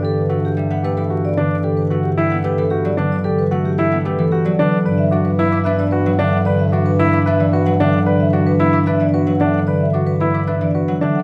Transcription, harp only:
X:1
M:3/4
L:1/16
Q:1/4=112
K:Bphr
V:1 name="Harp"
[D,E,G,A,B,D]2 A,2 G, B, A, E,3 D,2- | D,2 A,2 G, B, A, E,2 F, D,2- | D,2 A,2 G, B, A, E,2 F, D,2 | z2 D2 B, E D E,2 F, D,2- |
D,2 D2 B, E D E,2 F, D,2- | D,2 D2 B, E D E,2 F, D,2- | D,2 D2 B, E D E,2 F, D,2 |]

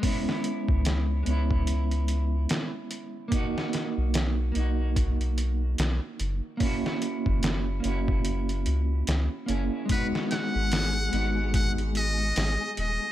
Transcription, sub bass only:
X:1
M:4/4
L:1/16
Q:"Swing 16ths" 1/4=73
K:G#m
V:1 name="Sub bass" clef=bass
z3 C,,3 C,,6 z4 | z3 B,,,3 B,,,6 B,,, z F,,, z | z3 F,,,3 F,,,4 C,,2 C,, z F,,, z | z3 G,,,3 G,,,6 G,,, z D,,, z |]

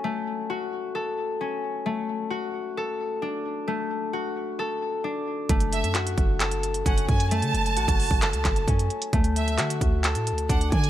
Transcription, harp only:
X:1
M:4/4
L:1/8
Q:1/4=132
K:F#m
V:1 name="Harp"
[A,CFA]2 F2 A2 C2 | A,2 F2 A2 D2 | A,2 F2 A2 D2 | A,2 F2 A2 C2 |
A,2 F2 A2 C2 | A,2 F2 A2 D2 |]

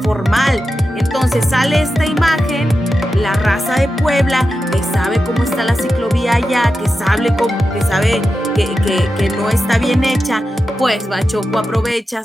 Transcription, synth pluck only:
X:1
M:4/4
L:1/16
Q:1/4=141
K:Cdor
V:1 name="Synth pluck"
B,, B, F, B, z B, B, F B, B z B, B,, B, F, B, | z B, B, F B, B z B, B,, B, F, B, z F B B | F f z F F, F C F z F F c F f z F | F, F C F z F F c F f z F F, F C F |
z G, G, D G, G z G, G,, G, D, z2 G, G, D | G, G z G, G,, G, D, G, z G, B, F, D G, z D | z16 |]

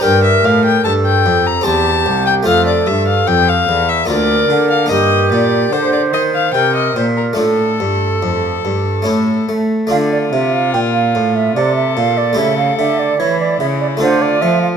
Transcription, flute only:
X:1
M:3/4
L:1/16
Q:1/4=73
K:Dm
V:1 name="Flute"
B4 A4 G4 | A6 z2 B4 | G4 c4 B4 | A8- A2 z2 |
f d e f g f2 e d e f d | e f e d ^c d e d =c d e f |]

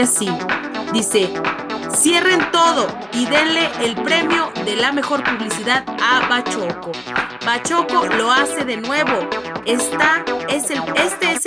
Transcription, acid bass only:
X:1
M:4/4
L:1/16
Q:1/4=126
K:Bm
V:1 name="Acid bass" clef=bass
E, E, B, F, E, D A, E E, E, E, E, E, D A, E, | B, E,, E, E, E E, B, E, B, E, E, E, E E, E, E, | B,, B,, F, D, B,, A, E, B, B,, B,, B,, B,, z A, E, B,, | F, B,,, B,, B,, B, B,, F, B,, F, B,, B,, B,, B, B,, B,, B,, |
E, E, B, F, E, D A, E E, E, E, E, z D A, E, | B, E,, E, E, E E, B, E, B, E, E, E, G, G F, B, |]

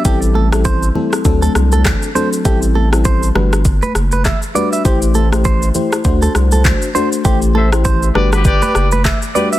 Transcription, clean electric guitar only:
X:1
M:4/4
L:1/16
Q:"Swing 16ths" 1/4=100
K:Ador
V:1 name="Clean electric guitar"
G z A z c2 z3 A z A z2 c z | G z A z c2 z3 B z B e z d e | G z A z c2 z3 A z A z2 c z | G z A z c2 z3 B z B e z d e |]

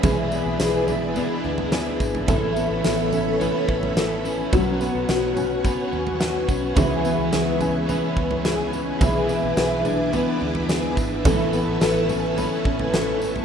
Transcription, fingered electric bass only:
X:1
M:4/4
L:1/16
Q:1/4=107
K:E
V:1 name="Fingered electric bass" clef=bass
B,,,3 B,,, B,,,4- B,,, z =D,,4 G,,,2 | A,,,3 A,,, A,,,4- A,,, z A,,,6 | B,,,3 B,,, B,,,4- B,,, z D,,4 B,,,2 | C,,3 C,, C,,4- C,, z C,,6 |
B,,,3 B,,, B,,,4- B,,, z =D,,4 G,,,2 | A,,,3 A,,, A,,,4- A,,, z A,,,6 |]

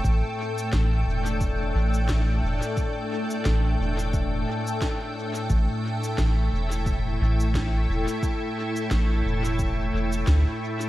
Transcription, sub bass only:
X:1
M:4/4
L:1/8
Q:"Swing 16ths" 1/4=88
K:G
V:1 name="Sub bass" clef=bass
A,,, z A,,, E,,,2 A,,,2 E,,, | z2 A,,, E,,,2 z3 | A,,, z A,,, E,,,2 A,,,2 E,,, | z2 A,,, E,,,2 E,,, D,, z |]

